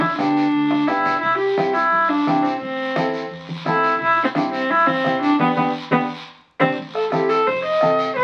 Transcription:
Already playing: fingered electric bass G1
0.00 viola E4, high conga
0.18 fingered electric bass D2, upright piano B3 D4 G4, viola D4, bombo rim, low conga, short guiro
0.37 short guiro
0.53 fingered electric bass D2, long guiro
0.71 bombo rim, low conga
0.87 upright piano B3 D4 G4, viola E4, bombo low, bombo rim, short guiro
1.05 low conga, short guiro
1.21 fingered electric bass C2, viola E4, bombo low, high conga, long guiro
1.38 viola G4
1.57 fingered electric bass G2, upright piano C4 E4 G4, bombo rim, high conga, short guiro
1.73 viola E4, short guiro
1.92 fingered electric bass G2, high conga, long guiro
2.08 viola D4, bombo rim
2.27 fingered electric bass C2, upright piano C4 E4 G4, bombo low, bombo rim, high conga, short guiro
2.43 viola C4, short guiro
2.60 fingered electric bass A1, viola C4, bombo low, high conga, long guiro
2.96 fingered electric bass E2, upright piano C4 E4 A4, bombo rim, high conga, short guiro
3.14 short guiro
3.31 fingered electric bass E2, high conga, long guiro
3.49 high conga
3.66 fingered electric bass A1, upright piano C4 E4 A4, viola E4, bombo low, bombo rim, high conga, short guiro
3.83 short guiro
4.00 fingered electric bass C2, viola E4, bombo low, high conga, long guiro
4.24 viola C4
4.35 fingered electric bass G2, upright piano C4 E4 G4, viola D4, bombo rim, high conga, short guiro
4.52 viola C4, short guiro
4.70 fingered electric bass G2, viola E4, high conga, long guiro
4.87 viola C4, bombo rim, high conga
5.04 fingered electric bass C2, upright piano C4 E4 G4, bombo low, bombo rim, high conga, short guiro
5.22 viola D4, short guiro
5.39 fingered electric bass G1, viola B3, upright piano B3 D4 G4, bombo low, high conga, long guiro
5.56 fingered electric bass G1, viola B3, upright piano B3 D4 G4, bombo low, high conga, long guiro
5.91 fingered electric bass G1, upright piano B3 D4 G4, viola B3, bombo low, high conga, long guiro
6.60 fingered electric bass C2, viola C4, upright piano C4 D4 G4, bombo low, high conga, long guiro
6.78 fingered electric bass A1, bombo low, high conga, long guiro
6.95 viola A4, bombo rim
7.12 upright piano C4 E4 A4, viola G4, bombo rim, high conga, short guiro
7.29 viola A4, short guiro
7.47 fingered electric bass F1, viola C5, bombo low, high conga, low conga, long guiro
7.65 viola D#5
7.81 fingered electric bass C2, upright piano C4 F4 A4, bombo rim, high conga, short guiro
7.99 short guiro
8.16 fingered electric bass C2, viola C5, bombo low, high conga, long guiro

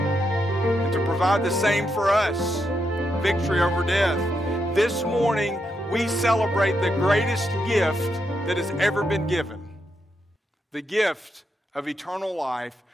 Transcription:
Already playing: double bass G2, string section F4 A#4, soprano saxophone A#4
0.05 grand piano C5, marimba G5
0.20 marimba G5
0.27 soprano saxophone A#4
0.34 marimba F5
0.49 grand piano G4, marimba G4
0.58 soprano saxophone A#4
0.63 grand piano A#3, marimba A#4
0.78 grand piano F4, marimba C5
0.89 grand piano C4, soprano saxophone A#4
0.93 grand piano G4, marimba A#4
1.07 marimba F5
1.20 grand piano C4 D4, soprano saxophone A#4, marimba C5
1.37 grand piano A#3 C5, marimba A#4
1.51 grand piano G3, soprano saxophone A#4, marimba C5, celesta A#5
1.66 grand piano D3
1.81 grand piano C5, marimba G5
1.95 double bass F2, string section F4 A4, soprano saxophone A4, marimba A5
2.11 marimba F5
2.25 grand piano F4, marimba A4, soprano saxophone A4
2.39 grand piano A3, marimba C5
2.54 grand piano D#4, soprano saxophone A4, marimba D5
2.69 grand piano C4 F4, marimba C5
2.85 soprano saxophone A4, marimba F5
2.98 grand piano C4 D4, marimba D5
3.13 grand piano A3 C5, marimba C5
3.19 soprano saxophone A4
3.28 grand piano F3, marimba D5, celesta A5
3.43 grand piano D3
3.49 soprano saxophone A4
3.57 grand piano C5, marimba A5
3.71 marimba A5
3.80 soprano saxophone A4
3.87 marimba F5
4.01 grand piano F4, marimba A4
4.11 soprano saxophone A4
4.16 grand piano A3, marimba C5
4.31 grand piano D#4, marimba D5
4.41 soprano saxophone A4
4.46 grand piano C4 F4, marimba C5
4.61 marimba F5
4.72 grand piano C4 D4, soprano saxophone A4, marimba D5
4.90 grand piano A3 C5, marimba C5
5.04 grand piano F3, soprano saxophone A4, marimba D5, celesta A5
5.20 grand piano D3
5.34 grand piano C5, marimba A5
5.48 double bass G2, string section F4 A#4, soprano saxophone A#4, marimba G5
5.63 marimba F5
5.77 marimba G4, grand piano G4, soprano saxophone A#4
5.92 grand piano A#3, marimba A#4
6.07 grand piano F4, soprano saxophone A#4, marimba C5
6.22 grand piano C4, marimba A#4
6.37 marimba F5
6.41 soprano saxophone A#4
6.51 grand piano C4 D4, marimba C5
6.66 marimba A#4, grand piano C5
6.72 soprano saxophone A#4
6.82 grand piano G3
6.96 grand piano D3
7.03 soprano saxophone A#4
7.10 grand piano C5, marimba G5
7.24 marimba G5
7.34 soprano saxophone A#4
7.41 marimba F5
7.54 grand piano G4, marimba G4
7.64 soprano saxophone A#4
7.70 grand piano A#3, marimba A#4
7.84 grand piano F4, marimba C5
7.95 soprano saxophone A#4
7.99 grand piano C4, marimba A#4
8.14 marimba F5
8.26 grand piano C4 D4, soprano saxophone A#4, marimba C5
8.43 marimba A#4, grand piano C5
8.57 grand piano G3, soprano saxophone A#4
8.72 grand piano D3
8.87 grand piano C5, marimba G5
9.01 double bass F2, grand piano D#3 D#4, marimba D5, celesta A5

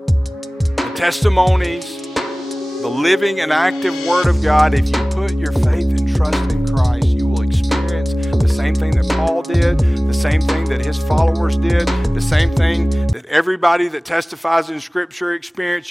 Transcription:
Already playing: analog synth pad C#4 G#4 C#5, riser
0.08 kick, closed hi-hat
0.26 closed hi-hat
0.43 closed hi-hat
0.60 kick, closed hi-hat
0.65 closed hi-hat
0.78 snare, closed hi-hat
0.95 cross-stick
1.13 closed hi-hat
1.22 kick
1.47 kick, closed hi-hat
1.64 closed hi-hat
1.82 closed hi-hat
1.99 closed hi-hat
2.04 closed hi-hat
2.16 cross-stick, snare, closed hi-hat
2.51 closed hi-hat
3.55 reverse cymbal
4.24 808-style bass C#2, kick, closed hi-hat, crash, impact
4.42 tambourine
4.59 closed hi-hat
4.76 kick, closed hi-hat
4.86 tambourine
4.94 cross-stick, snare, closed hi-hat
5.11 closed hi-hat
5.29 closed hi-hat
5.46 closed hi-hat
5.56 808-style bass C#2, tambourine
5.63 808-style bass C#2, kick, closed hi-hat
5.73 cross-stick
5.81 tambourine
5.98 closed hi-hat
6.15 808-style bass B1, kick, closed hi-hat
6.25 tambourine
6.33 snare, closed hi-hat
6.50 808-style bass D1, cross-stick, closed hi-hat
6.67 closed hi-hat
6.77 kick, tambourine
6.85 kick, closed hi-hat, tambourine
7.02 808-style bass C#2, kick, closed hi-hat
7.19 tambourine
7.37 closed hi-hat
7.54 kick, closed hi-hat
7.64 tambourine
7.71 cross-stick, snare, closed hi-hat
7.89 closed hi-hat
8.06 closed hi-hat
8.23 closed hi-hat
8.33 808-style bass C#2, tambourine
8.40 808-style bass C#2, kick, closed hi-hat
8.50 cross-stick
8.58 tambourine
8.75 closed hi-hat
8.92 808-style bass B1, kick, closed hi-hat
9.02 tambourine
9.04 tambourine
9.07 snare, closed hi-hat, tambourine
9.27 cross-stick, closed hi-hat
9.45 closed hi-hat
9.54 808-style bass G#1, kick, tambourine
9.62 kick, closed hi-hat, tambourine
9.79 808-style bass C#2, kick, closed hi-hat
9.96 tambourine
10.14 closed hi-hat
10.31 kick, closed hi-hat
10.41 tambourine
10.49 cross-stick, snare, closed hi-hat
10.66 closed hi-hat
10.83 closed hi-hat
11.01 closed hi-hat
11.10 808-style bass C#2, tambourine
11.18 808-style bass C#2, kick, closed hi-hat
11.28 cross-stick
11.35 tambourine
11.52 closed hi-hat
11.70 808-style bass B1, kick, closed hi-hat
11.80 tambourine
11.87 snare, closed hi-hat
12.05 808-style bass D1, cross-stick, closed hi-hat
12.22 closed hi-hat
12.32 kick, tambourine
12.39 kick, closed hi-hat, tambourine
12.57 808-style bass C#2, kick, closed hi-hat
12.74 tambourine
12.92 closed hi-hat
13.09 kick, closed hi-hat

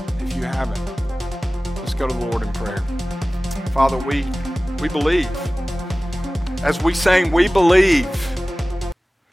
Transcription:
Already playing: synth drone F3
0.08 analog synth lead F3, kick, closed hi-hat, ride
0.20 sub bass F1, analog synth lead C4, closed hi-hat
0.31 sub bass F1, analog synth lead F3, open hi-hat
0.42 analog synth lead F3, closed hi-hat
0.53 analog synth lead F3, kick, snare, closed hi-hat, ride
0.64 sub bass F1, analog synth lead F3, closed hi-hat, ride
0.75 sub bass F1, analog synth lead F3, snare, open hi-hat, ride
0.87 analog synth lead G3, snare, closed hi-hat
0.98 analog synth lead F3, kick, closed hi-hat, ride
1.09 sub bass F1, analog synth lead C4, closed hi-hat
1.20 sub bass F1, analog synth lead F3, snare, open hi-hat, ride
1.31 analog synth lead F3, snare, closed hi-hat
1.43 analog synth lead F3, kick, snare, closed hi-hat, ride
1.54 sub bass F1, analog synth lead F3, closed hi-hat
1.65 sub bass F1, analog synth lead F3, open hi-hat, ride
1.76 analog synth lead G3, snare, closed hi-hat
1.87 analog synth lead F3, kick, closed hi-hat, ride
1.99 sub bass F1, analog synth lead C4, closed hi-hat
2.10 sub bass F1, analog synth lead F3, open hi-hat, ride
2.21 analog synth lead F3, closed hi-hat
2.32 analog synth lead F3, kick, snare, closed hi-hat, ride
2.43 sub bass F1, analog synth lead F3, closed hi-hat, ride
2.54 sub bass F1, analog synth lead F3, open hi-hat, ride
2.66 analog synth lead G3, closed hi-hat, ride
2.77 analog synth lead F3, kick, closed hi-hat, ride
2.88 sub bass F1, analog synth lead C4, closed hi-hat
2.99 sub bass F1, analog synth lead F3, open hi-hat, ride
3.11 analog synth lead F3, snare, closed hi-hat
3.22 analog synth lead F3, kick, snare, closed hi-hat, ride
3.33 sub bass F1, analog synth lead F3, snare, closed hi-hat
3.44 sub bass F1, analog synth lead F3, open hi-hat, ride
3.55 analog synth lead G3, snare, closed hi-hat
3.66 analog synth lead F3, kick, closed hi-hat, ride
3.78 sub bass F1, analog synth lead C4, closed hi-hat
3.89 sub bass F1, analog synth lead F3, open hi-hat
4.00 analog synth lead C#4, closed hi-hat
4.11 analog synth lead F3, kick, snare, closed hi-hat, ride
4.22 sub bass F1, analog synth lead C4, closed hi-hat, ride
4.34 sub bass F1, analog synth lead F3, snare, open hi-hat, ride
4.45 analog synth lead C4, snare, closed hi-hat
4.56 analog synth lead F3, kick, closed hi-hat, ride
4.67 sub bass F1, analog synth lead C4, closed hi-hat
4.78 sub bass F1, analog synth lead F3, snare, open hi-hat, ride
4.90 analog synth lead F3, snare, closed hi-hat
5.01 analog synth lead F3, kick, snare, closed hi-hat, ride
5.12 sub bass F1, analog synth lead F3, closed hi-hat
5.23 sub bass F1, analog synth lead F3, open hi-hat, ride
5.34 analog synth lead C#4, snare, closed hi-hat
5.46 analog synth lead F3, kick, closed hi-hat, ride
5.57 sub bass F1, analog synth lead C4, closed hi-hat
5.68 sub bass F1, analog synth lead F3, open hi-hat, ride
5.79 analog synth lead F3, closed hi-hat
5.90 analog synth lead F3, kick, snare, closed hi-hat, ride
6.01 sub bass F1, analog synth lead F3, closed hi-hat, ride
6.12 sub bass F1, analog synth lead F3, open hi-hat, ride
6.24 analog synth lead C#4, closed hi-hat, ride
6.35 analog synth lead F3, kick, closed hi-hat, ride
6.46 sub bass F1, analog synth lead C4, closed hi-hat
6.57 sub bass F1, analog synth lead F3, open hi-hat, ride
6.69 analog synth lead F3, snare, closed hi-hat
6.80 analog synth lead F3, kick, snare, closed hi-hat, ride
6.91 sub bass F1, analog synth lead F3, snare, closed hi-hat
7.02 sub bass F1, analog synth lead F3, open hi-hat, ride
7.14 analog synth lead C#4, snare, closed hi-hat
7.25 analog synth lead F3, kick, closed hi-hat, ride
7.36 sub bass F1, analog synth lead C4, closed hi-hat
7.47 sub bass F1, analog synth lead F3, open hi-hat
7.58 analog synth lead F3, closed hi-hat
7.69 analog synth lead F3, kick, snare, closed hi-hat, ride
7.81 sub bass F1, analog synth lead F3, closed hi-hat, ride
7.92 sub bass F1, analog synth lead F3, snare, open hi-hat, ride
8.03 analog synth lead C#4, snare, closed hi-hat
8.14 analog synth lead F3, kick, closed hi-hat, ride
8.25 sub bass F1, analog synth lead C4, closed hi-hat
8.37 sub bass F1, analog synth lead F3, snare, open hi-hat, ride
8.48 analog synth lead F3, snare, closed hi-hat
8.59 analog synth lead F3, kick, snare, closed hi-hat, ride
8.70 sub bass F1, analog synth lead F3, closed hi-hat
8.81 sub bass F1, analog synth lead F3, open hi-hat, ride

